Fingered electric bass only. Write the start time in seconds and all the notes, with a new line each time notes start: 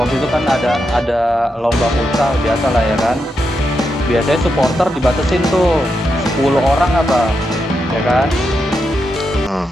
0.06 B1
0.27 B1
0.48 B1
0.66 F#2
1.72 E1
1.93 D2
2.34 G1
2.76 D2
2.96 E1
3.37 E1
3.59 D2
4.00 G1
4.41 D2
4.61 E1
5.03 G1
5.23 E2
5.64 A1
6.05 E2
6.25 A1
6.66 G1
6.87 E2
7.28 A1
7.70 E2
7.89 A1
8.31 E1
8.52 D2
8.94 G1
9.34 D2